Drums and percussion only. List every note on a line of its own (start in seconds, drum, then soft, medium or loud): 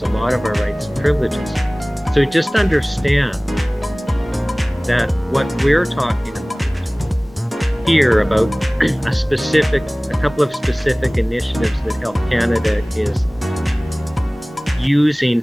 0.05 kick loud
0.05 closed hi-hat medium
0.05 low conga medium
0.05 high woodblock medium
0.30 open hi-hat loud
0.30 low conga medium
0.45 closed hi-hat medium
0.45 high woodblock medium
0.56 kick loud
0.56 clap loud
0.56 closed hi-hat medium
0.81 open hi-hat loud
0.96 closed hi-hat medium
0.96 high conga loud
0.96 low conga medium
1.06 kick loud
1.06 closed hi-hat soft
1.31 open hi-hat loud
1.46 closed hi-hat medium
1.56 kick loud
1.56 clap loud
1.56 closed hi-hat soft
1.82 open hi-hat loud
1.97 closed hi-hat medium
2.06 kick loud
2.06 closed hi-hat medium
2.06 low conga medium
2.06 high woodblock medium
2.32 open hi-hat loud
2.47 closed hi-hat medium
2.47 high woodblock medium
2.57 kick loud
2.57 clap loud
2.57 closed hi-hat medium
2.72 clap soft
2.83 open hi-hat loud
2.97 closed hi-hat medium
2.97 high conga medium
2.97 low conga medium
3.08 kick loud
3.08 closed hi-hat medium
3.33 open hi-hat loud
3.48 closed hi-hat medium
3.58 kick loud
3.58 clap loud
3.58 closed hi-hat medium
3.83 open hi-hat loud
3.83 high woodblock medium
3.98 closed hi-hat medium
4.08 kick loud
4.08 closed hi-hat medium
4.08 low conga medium
4.08 high woodblock medium
4.34 open hi-hat loud
4.34 low conga medium
4.49 closed hi-hat medium
4.49 high woodblock medium
4.59 kick loud
4.59 clap loud
4.59 closed hi-hat medium
4.84 open hi-hat loud
4.99 closed hi-hat medium
4.99 high conga medium
4.99 low conga medium
5.09 kick loud
5.09 closed hi-hat medium
5.35 open hi-hat loud
5.50 closed hi-hat medium
5.60 kick loud
5.60 clap loud
5.60 closed hi-hat medium
5.85 open hi-hat loud
6.00 closed hi-hat medium
6.10 kick loud
6.10 closed hi-hat medium
6.10 low conga medium
6.10 high woodblock medium
6.25 open hi-hat medium
6.35 open hi-hat loud
6.35 low conga medium
6.50 closed hi-hat medium
6.50 high woodblock medium
6.61 kick loud
6.61 clap loud
6.61 closed hi-hat medium
6.76 clap soft
6.86 open hi-hat loud
7.00 closed hi-hat medium
7.00 high conga loud
7.00 low conga medium
7.11 kick loud
7.11 closed hi-hat medium
7.36 open hi-hat loud
7.51 closed hi-hat medium
7.61 kick loud
7.61 clap loud
7.61 closed hi-hat medium
7.86 open hi-hat loud
7.86 high conga medium
7.86 high woodblock medium
8.02 closed hi-hat medium
8.12 kick loud
8.12 closed hi-hat medium
8.12 low conga medium
8.12 high woodblock medium
8.37 open hi-hat loud
8.37 low conga medium
8.52 closed hi-hat medium
8.52 high woodblock medium
8.62 kick loud
8.62 clap loud
8.62 closed hi-hat medium
8.88 open hi-hat loud
9.03 closed hi-hat medium
9.03 high conga medium
9.03 low conga medium
9.13 kick loud
9.13 closed hi-hat medium
9.38 open hi-hat loud
9.53 closed hi-hat medium
9.63 kick loud
9.63 clap loud
9.63 closed hi-hat medium
9.88 open hi-hat loud
10.03 closed hi-hat medium
10.14 kick loud
10.14 closed hi-hat medium
10.14 low conga medium
10.14 high woodblock medium
10.39 open hi-hat loud
10.54 closed hi-hat medium
10.54 high woodblock medium
10.64 kick loud
10.64 clap loud
10.64 closed hi-hat medium
10.79 clap soft
10.89 open hi-hat loud
11.04 closed hi-hat medium
11.04 high conga medium
11.04 low conga medium
11.14 kick loud
11.14 closed hi-hat medium
11.40 open hi-hat loud
11.55 closed hi-hat medium
11.65 kick loud
11.65 clap loud
11.65 closed hi-hat medium
11.90 open hi-hat loud
11.90 high woodblock medium
12.05 closed hi-hat medium
12.15 kick loud
12.15 closed hi-hat medium
12.15 low conga medium
12.15 high woodblock medium
12.40 open hi-hat loud
12.40 low conga medium
12.56 closed hi-hat medium
12.56 high woodblock medium
12.66 kick loud
12.66 clap loud
12.66 closed hi-hat soft
12.91 open hi-hat loud
13.06 closed hi-hat medium
13.06 high conga loud
13.06 low conga medium
13.16 kick loud
13.16 closed hi-hat medium
13.41 open hi-hat loud
13.56 closed hi-hat medium
13.67 kick loud
13.67 clap loud
13.67 closed hi-hat medium
13.92 open hi-hat loud
14.07 closed hi-hat medium
14.16 kick loud
14.16 closed hi-hat medium
14.16 low conga medium
14.16 high woodblock medium
14.42 open hi-hat loud
14.57 closed hi-hat medium
14.57 high woodblock medium
14.67 kick loud
14.67 clap loud
14.67 closed hi-hat soft
14.83 clap soft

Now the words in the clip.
a lot of our rights and privileges. So just understand that what we're talking about here about a specific a couple of specific initiatives that Health Canada is using